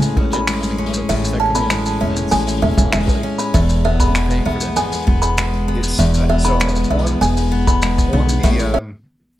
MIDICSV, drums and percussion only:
0, 0, Header, 1, 2, 480
1, 0, Start_track
1, 0, Key_signature, 4, "major"
1, 0, Tempo, 612245
1, 856, Time_signature, 4, 2, 24, 8
1, 6890, End_track
2, 0, Start_track
2, 0, Title_t, "Drums"
2, 14, Note_on_c, 9, 46, 55
2, 17, Note_on_c, 9, 82, 49
2, 92, Note_off_c, 9, 46, 0
2, 95, Note_off_c, 9, 82, 0
2, 131, Note_on_c, 9, 36, 93
2, 210, Note_off_c, 9, 36, 0
2, 257, Note_on_c, 9, 82, 72
2, 336, Note_off_c, 9, 82, 0
2, 372, Note_on_c, 9, 26, 93
2, 373, Note_on_c, 9, 46, 77
2, 373, Note_on_c, 9, 82, 70
2, 451, Note_off_c, 9, 26, 0
2, 451, Note_off_c, 9, 46, 0
2, 452, Note_off_c, 9, 82, 0
2, 492, Note_on_c, 9, 82, 49
2, 499, Note_on_c, 9, 46, 52
2, 571, Note_off_c, 9, 82, 0
2, 577, Note_off_c, 9, 46, 0
2, 674, Note_on_c, 9, 46, 50
2, 733, Note_on_c, 9, 82, 69
2, 752, Note_off_c, 9, 46, 0
2, 812, Note_off_c, 9, 82, 0
2, 854, Note_on_c, 9, 46, 68
2, 859, Note_on_c, 9, 82, 68
2, 932, Note_off_c, 9, 46, 0
2, 938, Note_off_c, 9, 82, 0
2, 976, Note_on_c, 9, 82, 56
2, 1055, Note_off_c, 9, 82, 0
2, 1215, Note_on_c, 9, 46, 45
2, 1216, Note_on_c, 9, 82, 83
2, 1293, Note_off_c, 9, 46, 0
2, 1295, Note_off_c, 9, 82, 0
2, 1334, Note_on_c, 9, 26, 91
2, 1335, Note_on_c, 9, 46, 71
2, 1336, Note_on_c, 9, 82, 73
2, 1412, Note_off_c, 9, 26, 0
2, 1413, Note_off_c, 9, 46, 0
2, 1414, Note_off_c, 9, 82, 0
2, 1455, Note_on_c, 9, 82, 52
2, 1456, Note_on_c, 9, 46, 51
2, 1533, Note_off_c, 9, 82, 0
2, 1535, Note_off_c, 9, 46, 0
2, 1695, Note_on_c, 9, 46, 43
2, 1696, Note_on_c, 9, 82, 82
2, 1773, Note_off_c, 9, 46, 0
2, 1775, Note_off_c, 9, 82, 0
2, 1816, Note_on_c, 9, 82, 67
2, 1818, Note_on_c, 9, 46, 69
2, 1894, Note_off_c, 9, 82, 0
2, 1896, Note_off_c, 9, 46, 0
2, 1933, Note_on_c, 9, 46, 56
2, 1946, Note_on_c, 9, 82, 52
2, 2012, Note_off_c, 9, 46, 0
2, 2014, Note_on_c, 9, 46, 45
2, 2024, Note_off_c, 9, 82, 0
2, 2093, Note_off_c, 9, 46, 0
2, 2093, Note_on_c, 9, 46, 34
2, 2172, Note_off_c, 9, 46, 0
2, 2177, Note_on_c, 9, 36, 108
2, 2180, Note_on_c, 9, 82, 70
2, 2255, Note_off_c, 9, 36, 0
2, 2259, Note_off_c, 9, 82, 0
2, 2293, Note_on_c, 9, 26, 103
2, 2293, Note_on_c, 9, 46, 37
2, 2298, Note_on_c, 9, 82, 64
2, 2315, Note_off_c, 9, 46, 0
2, 2315, Note_on_c, 9, 46, 44
2, 2334, Note_off_c, 9, 46, 0
2, 2334, Note_on_c, 9, 46, 51
2, 2354, Note_off_c, 9, 46, 0
2, 2354, Note_on_c, 9, 46, 53
2, 2372, Note_off_c, 9, 26, 0
2, 2375, Note_off_c, 9, 46, 0
2, 2375, Note_on_c, 9, 46, 58
2, 2377, Note_off_c, 9, 82, 0
2, 2394, Note_off_c, 9, 46, 0
2, 2394, Note_on_c, 9, 46, 67
2, 2415, Note_on_c, 9, 36, 113
2, 2416, Note_off_c, 9, 46, 0
2, 2416, Note_on_c, 9, 46, 46
2, 2422, Note_on_c, 9, 82, 46
2, 2437, Note_off_c, 9, 46, 0
2, 2437, Note_on_c, 9, 46, 39
2, 2457, Note_off_c, 9, 46, 0
2, 2457, Note_on_c, 9, 46, 34
2, 2477, Note_off_c, 9, 46, 0
2, 2477, Note_on_c, 9, 46, 26
2, 2493, Note_off_c, 9, 36, 0
2, 2497, Note_off_c, 9, 46, 0
2, 2497, Note_on_c, 9, 46, 23
2, 2500, Note_off_c, 9, 82, 0
2, 2518, Note_off_c, 9, 46, 0
2, 2518, Note_on_c, 9, 46, 18
2, 2596, Note_off_c, 9, 46, 0
2, 2656, Note_on_c, 9, 46, 45
2, 2658, Note_on_c, 9, 82, 75
2, 2735, Note_off_c, 9, 46, 0
2, 2736, Note_off_c, 9, 82, 0
2, 2778, Note_on_c, 9, 36, 100
2, 2779, Note_on_c, 9, 46, 74
2, 2779, Note_on_c, 9, 82, 68
2, 2857, Note_off_c, 9, 36, 0
2, 2858, Note_off_c, 9, 46, 0
2, 2858, Note_off_c, 9, 82, 0
2, 2892, Note_on_c, 9, 46, 59
2, 2896, Note_on_c, 9, 82, 52
2, 2970, Note_off_c, 9, 46, 0
2, 2975, Note_off_c, 9, 82, 0
2, 3132, Note_on_c, 9, 46, 50
2, 3134, Note_on_c, 9, 36, 105
2, 3136, Note_on_c, 9, 82, 78
2, 3210, Note_off_c, 9, 46, 0
2, 3213, Note_off_c, 9, 36, 0
2, 3214, Note_off_c, 9, 82, 0
2, 3254, Note_on_c, 9, 26, 84
2, 3255, Note_on_c, 9, 82, 70
2, 3257, Note_on_c, 9, 46, 66
2, 3332, Note_off_c, 9, 26, 0
2, 3333, Note_off_c, 9, 82, 0
2, 3335, Note_off_c, 9, 46, 0
2, 3375, Note_on_c, 9, 82, 50
2, 3381, Note_on_c, 9, 46, 51
2, 3453, Note_off_c, 9, 82, 0
2, 3459, Note_off_c, 9, 46, 0
2, 3611, Note_on_c, 9, 82, 81
2, 3619, Note_on_c, 9, 46, 43
2, 3689, Note_off_c, 9, 82, 0
2, 3697, Note_off_c, 9, 46, 0
2, 3734, Note_on_c, 9, 46, 68
2, 3735, Note_on_c, 9, 82, 72
2, 3812, Note_off_c, 9, 46, 0
2, 3813, Note_off_c, 9, 82, 0
2, 3855, Note_on_c, 9, 46, 62
2, 3861, Note_on_c, 9, 82, 48
2, 3934, Note_off_c, 9, 46, 0
2, 3940, Note_off_c, 9, 82, 0
2, 3980, Note_on_c, 9, 36, 106
2, 4059, Note_off_c, 9, 36, 0
2, 4096, Note_on_c, 9, 82, 67
2, 4174, Note_off_c, 9, 82, 0
2, 4216, Note_on_c, 9, 82, 76
2, 4219, Note_on_c, 9, 26, 98
2, 4219, Note_on_c, 9, 46, 81
2, 4294, Note_off_c, 9, 82, 0
2, 4297, Note_off_c, 9, 46, 0
2, 4298, Note_off_c, 9, 26, 0
2, 4337, Note_on_c, 9, 46, 50
2, 4416, Note_off_c, 9, 46, 0
2, 4572, Note_on_c, 9, 82, 77
2, 4575, Note_on_c, 9, 46, 45
2, 4651, Note_off_c, 9, 82, 0
2, 4654, Note_off_c, 9, 46, 0
2, 4696, Note_on_c, 9, 46, 78
2, 4700, Note_on_c, 9, 82, 63
2, 4774, Note_off_c, 9, 46, 0
2, 4779, Note_off_c, 9, 82, 0
2, 4814, Note_on_c, 9, 82, 49
2, 4820, Note_on_c, 9, 46, 54
2, 4893, Note_off_c, 9, 82, 0
2, 4898, Note_off_c, 9, 46, 0
2, 5053, Note_on_c, 9, 46, 48
2, 5054, Note_on_c, 9, 82, 70
2, 5132, Note_off_c, 9, 46, 0
2, 5132, Note_off_c, 9, 82, 0
2, 5176, Note_on_c, 9, 46, 71
2, 5180, Note_on_c, 9, 82, 62
2, 5182, Note_on_c, 9, 26, 102
2, 5241, Note_off_c, 9, 82, 0
2, 5241, Note_on_c, 9, 82, 49
2, 5254, Note_off_c, 9, 46, 0
2, 5260, Note_off_c, 9, 26, 0
2, 5294, Note_off_c, 9, 82, 0
2, 5294, Note_on_c, 9, 82, 44
2, 5301, Note_off_c, 9, 82, 0
2, 5301, Note_on_c, 9, 46, 50
2, 5301, Note_on_c, 9, 82, 40
2, 5361, Note_off_c, 9, 82, 0
2, 5361, Note_on_c, 9, 82, 32
2, 5379, Note_off_c, 9, 46, 0
2, 5440, Note_off_c, 9, 82, 0
2, 5476, Note_on_c, 9, 46, 46
2, 5540, Note_on_c, 9, 82, 78
2, 5555, Note_off_c, 9, 46, 0
2, 5619, Note_off_c, 9, 82, 0
2, 5656, Note_on_c, 9, 46, 68
2, 5662, Note_on_c, 9, 82, 65
2, 5735, Note_off_c, 9, 46, 0
2, 5741, Note_off_c, 9, 82, 0
2, 5775, Note_on_c, 9, 46, 68
2, 5779, Note_on_c, 9, 82, 48
2, 5853, Note_off_c, 9, 46, 0
2, 5857, Note_off_c, 9, 82, 0
2, 6016, Note_on_c, 9, 36, 103
2, 6019, Note_on_c, 9, 82, 69
2, 6094, Note_off_c, 9, 36, 0
2, 6097, Note_off_c, 9, 82, 0
2, 6130, Note_on_c, 9, 82, 68
2, 6135, Note_on_c, 9, 46, 76
2, 6139, Note_on_c, 9, 26, 87
2, 6208, Note_off_c, 9, 82, 0
2, 6214, Note_off_c, 9, 46, 0
2, 6217, Note_off_c, 9, 26, 0
2, 6259, Note_on_c, 9, 36, 94
2, 6259, Note_on_c, 9, 82, 52
2, 6260, Note_on_c, 9, 46, 55
2, 6337, Note_off_c, 9, 82, 0
2, 6338, Note_off_c, 9, 36, 0
2, 6338, Note_off_c, 9, 46, 0
2, 6499, Note_on_c, 9, 82, 76
2, 6501, Note_on_c, 9, 46, 49
2, 6577, Note_off_c, 9, 82, 0
2, 6580, Note_off_c, 9, 46, 0
2, 6615, Note_on_c, 9, 46, 81
2, 6617, Note_on_c, 9, 36, 103
2, 6623, Note_on_c, 9, 82, 65
2, 6693, Note_off_c, 9, 46, 0
2, 6696, Note_off_c, 9, 36, 0
2, 6701, Note_off_c, 9, 82, 0
2, 6736, Note_on_c, 9, 46, 66
2, 6738, Note_on_c, 9, 82, 49
2, 6814, Note_off_c, 9, 46, 0
2, 6816, Note_off_c, 9, 82, 0
2, 6890, End_track
0, 0, End_of_file